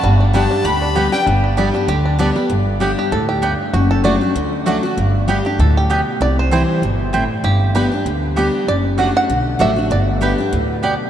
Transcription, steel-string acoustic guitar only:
0.04 0.62 G2 medium
0.34 0.50 G3 medium
0.34 0.51 B3 medium
0.34 0.51 D4 medium
0.34 0.50 G4 medium
0.51 0.65 D4 soft
0.51 0.64 G4 medium
0.65 1.24 D3 medium
0.96 1.12 G3 medium
0.96 1.13 B3 medium
0.96 1.13 D4 medium
0.96 1.11 G4 medium
1.12 1.27 D4 medium
1.12 1.26 G4 medium
1.27 1.86 G2 medium
1.57 1.74 D3 medium
1.57 1.74 G3 medium
1.57 1.74 B3 medium
1.57 1.73 G4 medium
1.74 1.89 B3 medium
1.74 1.88 G4 medium
1.88 2.17 D3 medium
2.19 2.35 D3 medium
2.19 2.36 G3 medium
2.19 2.36 B3 medium
2.19 2.34 G4 medium
2.36 2.50 B3 soft
2.36 2.49 G4 medium
2.50 3.09 G2 medium
2.80 3.10 G3 medium
2.80 3.11 B3 medium
2.80 3.11 D4 medium
2.80 3.11 G4 medium
3.12 3.42 A2 medium
3.43 3.72 G2 medium
3.74 4.33 F#2 medium
4.04 4.21 F#3 medium
4.04 4.21 A3 medium
4.04 4.21 D4 medium
4.04 4.20 F#4 medium
4.21 4.36 D4 soft
4.21 4.35 F#4 medium
4.36 4.95 D3 medium
4.66 4.83 F#3 medium
4.66 4.83 A3 medium
4.66 4.83 D4 loud
4.66 4.82 F#4 medium
4.83 4.98 D4 medium
4.83 4.97 F#4 medium
4.98 5.56 G2 medium
5.28 5.44 G3 medium
5.28 5.45 B3 medium
5.28 5.45 D4 medium
5.28 5.44 G4 medium
5.45 5.59 D4 medium
5.45 5.58 G4 medium
5.59 5.89 A2 loud
5.90 6.20 B2 medium
6.21 6.80 C3 medium
6.51 6.81 E3 medium
6.51 6.81 G3 medium
6.51 6.82 C4 medium
6.51 6.82 E4 medium
6.83 7.12 B2 medium
7.14 7.43 A2 medium
7.44 8.03 G2 medium
7.75 7.91 G3 medium
7.75 7.92 B3 medium
7.75 7.92 D4 medium
7.75 7.90 G4 medium
7.92 8.06 D4 medium
7.92 8.05 G4 medium
8.06 8.65 D3 medium
8.37 8.66 G3 medium
8.37 8.67 B3 medium
8.37 8.67 D4 medium
8.37 8.67 G4 medium
8.68 9.27 F#2 medium
8.98 9.28 F#3 medium
8.98 9.28 A3 medium
8.98 9.28 D4 medium
8.98 9.29 F#4 medium
9.30 9.88 D3 loud
9.59 9.76 F#3 medium
9.59 9.76 A3 medium
9.59 9.77 D4 medium
9.59 9.75 F#4 medium
9.76 9.91 D4 medium
9.76 9.90 F#4 medium
9.91 10.50 G2 medium
10.21 10.38 G3 medium
10.21 10.38 B3 medium
10.21 10.38 D4 medium
10.21 10.37 G4 medium
10.38 10.53 D4 medium
10.38 10.52 G4 medium
10.53 10.82 A2 medium
10.83 11.10 B2 medium

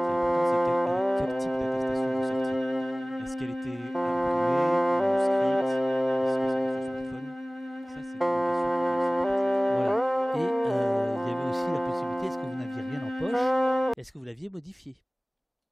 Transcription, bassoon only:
0.00 0.88 F3 medium
0.86 1.26 G3 medium
1.27 3.13 C3 medium
3.95 5.02 F3 medium
5.00 5.63 G3 medium
5.61 7.18 C3 medium
8.21 9.26 F3 medium
9.25 9.89 G3 medium
9.88 10.26 C4 medium
10.26 10.37 C4 medium
10.36 10.72 A#3 medium
10.70 11.05 G3 medium
11.05 11.18 G3 medium
11.16 12.59 F3 medium
13.33 13.90 C4 medium
13.88 13.94 A#3 medium

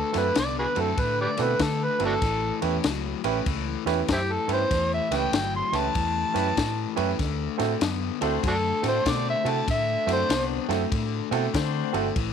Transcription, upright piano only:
0.13 0.24 C4 medium
0.13 0.25 E4 medium
0.13 0.25 F#4 medium
0.13 0.25 A4 medium
0.76 0.87 C4 medium
0.76 0.87 E4 medium
0.76 0.87 F#4 medium
0.76 0.87 A4 medium
1.38 1.49 C4 medium
1.38 1.49 E4 medium
1.38 1.50 F#4 medium
1.38 1.50 A4 medium
1.99 2.11 C4 medium
1.99 2.11 E4 medium
1.99 2.11 F#4 medium
1.99 2.11 A4 medium
2.61 2.73 C#4 medium
2.61 2.73 E4 medium
2.61 2.73 G4 medium
2.61 2.73 B4 medium
3.24 3.36 C#4 medium
3.24 3.35 E4 medium
3.24 3.35 G4 medium
3.24 3.36 B4 medium
3.86 3.97 C#4 medium
3.86 3.97 E4 medium
3.86 3.98 G4 medium
3.86 3.98 B4 loud
4.47 4.59 C#4 medium
4.47 4.60 E4 medium
4.47 4.60 G4 medium
4.47 4.60 B4 medium
5.11 5.22 C#4 medium
5.11 5.22 E4 medium
5.11 5.22 G4 medium
5.11 5.22 B4 medium
5.72 5.84 C#4 medium
5.72 5.84 E4 medium
5.72 5.84 G4 medium
5.72 5.84 B4 medium
6.34 6.46 C#4 medium
6.34 6.46 E4 medium
6.34 6.46 G4 medium
6.34 6.46 B4 medium
6.96 7.08 C#4 medium
6.96 7.08 E4 medium
6.96 7.08 G4 medium
6.96 7.08 B4 medium
7.58 7.70 C4 medium
7.58 7.70 E4 medium
7.58 7.70 F#4 medium
7.58 7.70 A4 medium
8.21 8.32 C4 medium
8.21 8.32 E4 medium
8.21 8.33 F#4 medium
8.21 8.33 A4 medium
8.82 8.94 C4 medium
8.82 8.94 E4 medium
8.82 8.95 F#4 medium
8.82 8.95 A4 medium
9.44 9.56 C4 medium
9.44 9.56 E4 medium
9.44 9.56 F#4 medium
9.44 9.57 A4 medium
10.06 10.18 C4 medium
10.06 10.18 E4 medium
10.06 10.18 F#4 medium
10.06 10.19 A4 medium
10.69 10.80 C4 medium
10.69 10.80 E4 medium
10.69 10.80 F#4 medium
10.69 10.81 A4 medium
11.31 11.43 C4 loud
11.31 11.43 E4 medium
11.31 11.43 F#4 medium
11.31 11.43 A4 loud
11.93 12.05 C4 medium
11.93 12.05 E4 medium
11.93 12.05 F#4 medium
11.93 12.05 A4 loud

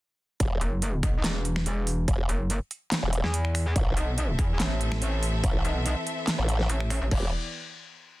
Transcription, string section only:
3.76 7.08 E3 medium
3.76 7.08 C4 medium
3.76 7.08 A4 medium
3.76 7.08 E5 medium
7.11 7.31 E3 medium
7.11 7.31 B3 medium
7.11 7.31 G4 medium
7.11 7.31 D5 medium

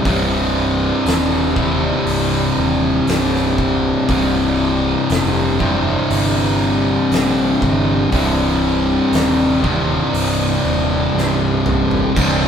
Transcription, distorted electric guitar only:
0.04 1.58 C2 medium
0.04 1.54 G2 loud
0.04 1.55 C3 loud
1.55 4.07 C2 medium
1.55 4.06 G2 medium
1.55 4.11 C3 medium
4.07 5.62 C2 medium
4.07 5.57 G2 medium
4.07 5.58 C3 loud
5.59 8.10 C2 medium
5.59 8.10 G2 medium
5.59 8.14 C3 medium
8.11 9.60 C2 medium
8.11 9.61 G2 medium
8.11 9.61 C3 loud
9.62 12.14 C2 medium
9.62 12.13 G2 medium
9.62 12.12 C3 medium
12.15 12.48 C2 medium
12.15 12.48 G2 medium
12.15 12.48 C3 medium

